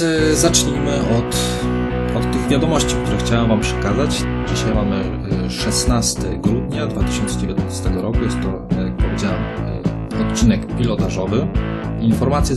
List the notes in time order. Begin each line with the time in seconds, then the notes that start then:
0.18 B1 B2 F#3 B3
0.47 B1 B2 F#3 B3
0.75 B1 B2 F#3 B3
1.03 B2 F#3 B3
1.32 B1 B2 F#3 B3
1.61 B1 B2 F#3 B3
1.90 B1 B2 F#3 B3
2.17 B1 B2 F#3 B3
2.45 B1 B2 F#3 B3
2.75 B1 B2 F#3 B3
3.04 B1 B2 F#3 B3
3.32 B2 F#3 B3
3.60 B1 B2 F#3 B3
3.88 B1 B2 F#3 B3
4.16 B1 B2 F#3 B3
4.45 B1 B2 F#3 B3
4.73 B1 B2 F#3 B3, kick, crash
5.02 B1 B2 F#3, closed hi-hat
5.30 B1 B2 F#3, snare, closed hi-hat
5.58 B1 B2 F#3 B3, closed hi-hat
5.87 B1 B2 F#3, kick, closed hi-hat
6.16 B1 B2 F#3, closed hi-hat
6.44 B1 B2 F#3, snare, closed hi-hat
6.72 A2 B2 F#3, closed hi-hat
7.00 B1 B2 F#3 B3, kick, closed hi-hat
7.28 B1 B2 F#3, closed hi-hat
7.58 F#2 B2 F#3, snare, closed hi-hat
7.85 B2 F#3, kick, closed hi-hat
8.13 B1 B2 F#3 B3, kick, closed hi-hat
8.43 B2 F#3, closed hi-hat
8.71 B1 B2 F#3, snare, closed hi-hat
8.98 A1 A2 E3 A3, kick, snare, closed hi-hat
9.27 A1 A2 E3 A3, closed hi-hat
9.56 A1 A2 E3, closed hi-hat
9.84 A1 A2 E3, snare, closed hi-hat
10.11 A1 A2 E3 A3, closed hi-hat
10.40 A1 A2 E3, kick, closed hi-hat
10.69 A1 A2 E3, closed hi-hat
10.98 A1 A2 E3, snare, closed hi-hat
11.26 G2 A2 E3, closed hi-hat
11.54 A1 A2 E3 A3, kick, closed hi-hat
11.83 A1 A2 E3, closed hi-hat
12.11 E2 A2 E3, snare, closed hi-hat
12.39 A2 E3, kick, closed hi-hat